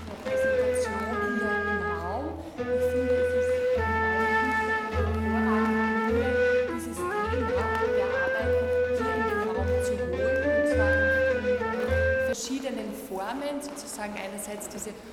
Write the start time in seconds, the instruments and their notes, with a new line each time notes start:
0.25 upright bass E2, oud C4, ney C5
0.49 oud A3
0.55 oud B3, ney B4
0.85 oud A3, ney A4
1.13 oud G#3, ney G#4
1.42 upright bass E2
2.58 upright bass E2, oud B3, ney B4
3.74 upright bass E2, oud A3, ney B4
3.78 ney A4
4.92 upright bass E2, oud A3, ney A4
4.96 oud A3 B3, ney G#4
5.06 oud A3, ney A4
6.08 upright bass E2, oud B3, ney A#4
6.16 oud C4
6.21 oud B3, ney B4
6.68 oud E3, ney E4
6.96 oud F3, ney F4
7.11 ney G#4
7.24 upright bass E2, ney A4
7.33 ney B4
7.40 ney A4
7.49 upright bass E2, ney B4
7.58 oud A3, ney A4
7.81 oud B3, ney B4
8.10 oud C4, ney C5
8.39 upright bass E2, oud B3, ney B4
8.84 oud B3
8.97 oud A3, ney A4
9.05 oud B3
9.13 oud A3
9.29 oud G#3, ney G#4
9.42 oud A3, ney A4
9.54 upright bass E2, oud B3
9.59 ney B4
9.98 oud B3
10.13 oud C4, ney C5
10.42 oud D4, ney D5
10.64 ney D5
10.70 upright bass E2, oud C4, ney C5
11.14 oud C4
11.29 oud B3, ney B4
11.57 oud A3, ney A4
11.73 ney B4
11.80 oud B3
11.87 upright bass E2, oud C4, ney C5
12.16 upright bass E2